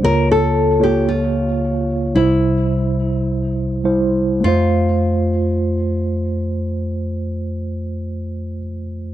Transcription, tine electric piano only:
X:1
M:4/4
L:1/16
Q:1/4=51
K:F
V:1 name="Tine electric piano"
[B,F_d]3 [B,Fd]4- [B,Fd] [G,Ec]6 [G,Ec]2 | [A,Fc]16 |]
V:2 name="Tine electric piano" clef=bass
[_D,,_D,]8 [C,,C,]8 | F,,16 |]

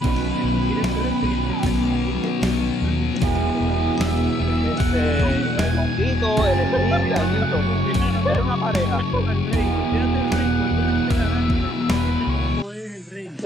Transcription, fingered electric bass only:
X:1
M:4/4
L:1/8
Q:1/4=76
K:E
V:1 name="Fingered electric bass" clef=bass
B,,, B,,, B,,, B,,, B,,,2 B,,, D,, | E,,, E,,, E,,, E,,, E,,,2 E,,, E,,, | F,,, F,,, F,,, F,,, F,,,2 F,,, F,,, | E,,, E,,, E,,, E,,, E,,,2 E,,, C,, |]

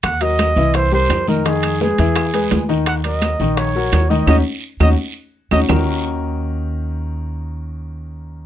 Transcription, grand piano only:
X:1
M:4/4
L:1/8
Q:1/4=170
K:Ebm
V:1 name="Grand piano"
z [G,GB]2 [_F,_F_f]2 [=G,=GB]2 [E,Ee] | [E,Ee]2 [A,Ac] [_F,_F_f]2 [^G,^G=B]2 [E,Ee]- | [E,Ee] [G,GB]2 [E,Ee]2 [G,GB]2 [E,Ee] | [DEG] z2 [DEG] z3 [DEG] |
[E,B,DEGB]8- | [E,B,DEGB]8 |]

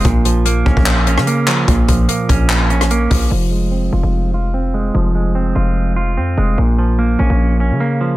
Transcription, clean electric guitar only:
X:1
M:4/4
L:1/8
Q:1/4=147
K:Fm
V:1 name="Clean electric guitar"
B,, F, B, D2 D B, F, | B,, F, B, D2 D B, F, | F, A, C F2 F C A, | F, A, C F2 F C A, |
B,, F, B, D2 D B, F, |]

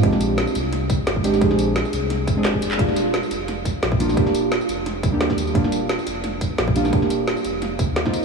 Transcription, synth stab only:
X:1
M:4/4
L:1/16
Q:"Swing 16ths" 1/4=174
K:Eb
V:1 name="Synth stab"
[A,CDG]12- [A,CDG]2 [A,CDG]2 | [A,CDA]8- [A,CDA]2 z [A,CDA]4- [A,CDA] | [G,B,DF]12- [G,B,DF]2 [G,B,DF]2 | [G,B,DG]8- [G,B,DG]2 z [G,B,DG]4- [G,B,DG] |
[G,B,DF]12- [G,B,DF]2 [G,B,DF]2 | [G,B,DG]8- [G,B,DG]2 z3 [B,CEF]3 |]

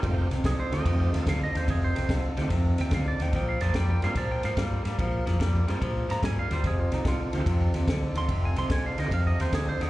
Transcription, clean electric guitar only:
X:1
M:4/4
L:1/8
Q:"Swing" 1/4=145
K:Bb
V:1 name="Clean electric guitar" clef=bass
[F,,C,] [F,,C,] [F,,D,] [F,,D,] [F,,C,] [F,,C,] [F,,D,] [F,,D,] | [F,,C,] [F,,C,] [F,,D,] [F,,D,] [F,,C,] [F,,C,] [F,,D,] [F,,D,] | [B,,F,] [B,,F,] [B,,G,] [B,,G,] [B,,F,] [B,,F,] [B,,G,] [B,,G,] | [B,,F,] [B,,F,] [B,,G,] [B,,G,] [B,,F,] [B,,F,] [B,,G,] [B,,G,] |
[F,,C,] [F,,C,] [F,,D,] [F,,D,] [F,,C,] [F,,C,] [F,,D,] [F,,D,] | [F,,C,] [F,,C,] [F,,D,] [F,,D,] [F,,C,] [F,,C,] [F,,D,] [F,,D,] |]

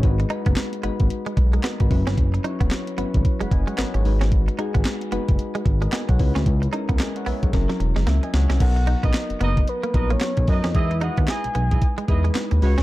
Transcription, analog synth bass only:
X:1
M:4/4
L:1/16
Q:"Swing 16ths" 1/4=112
K:G#m
V:1 name="Analog synth bass" clef=bass
G,,,2 z F,,, z2 G,,, G,,, z2 B,,,2 z G,,, F,,, =G,,, | F,,,2 z E,,, z2 G,,, G,,, z F,,, F,,, z G,,, G,,, G,,,2- | G,,,2 z G,,, z2 F,,, F,,, z2 G,,,2 z B,,, C,, =D,, | C,,2 z C,, z2 B,,, B,,, F,,, z E,,, F,,, C,, z C,, ^B,,, |
B,,,3 A,,, z F,,, F,,,2 z2 A,,,2 z B,,, F,, ^E,, | E,,3 D,, z B,,, B,,,2 z2 E,,2 z D,, C,, =D,, |]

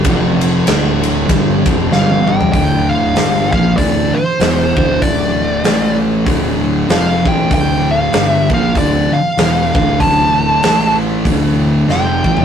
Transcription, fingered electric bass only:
X:1
M:4/4
L:1/8
Q:"Swing" 1/4=96
K:Dm
V:1 name="Fingered electric bass" clef=bass
F,,,2 D,,,2 G,,, F,,, G,,,2 | D,,,2 G,,, B,,, D,,, z E,,, D,,,- | D,,,2 A,,,2 D,,,2 F,,, A,,, | D,,,2 G,,, B,,, D,,, z E,,, D,,,- |
D,,,2 A,,,2 D,,,2 F,,, A,,, |]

